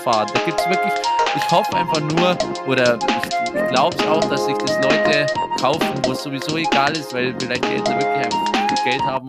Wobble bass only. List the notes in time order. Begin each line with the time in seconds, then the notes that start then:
1.72 F1
2.10 F1
2.40 C2
2.86 F1
3.23 F1
3.54 F1
3.92 F1
4.22 C2
4.67 F1
5.05 F1
5.36 F1
5.73 F1
6.04 C2
6.49 F1
6.87 F1
7.17 F1
7.55 F1
7.85 C2
8.31 F1
8.69 F1
8.99 G#1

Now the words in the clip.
Faden. Da gibt's wirklich, ich hoffe einfach nur, oder ich, ich glaube es auch, dass sich das Leute kaufen, wo es sowieso egal ist, weil vielleicht die Eltern wirklich einfach zu viel Geld haben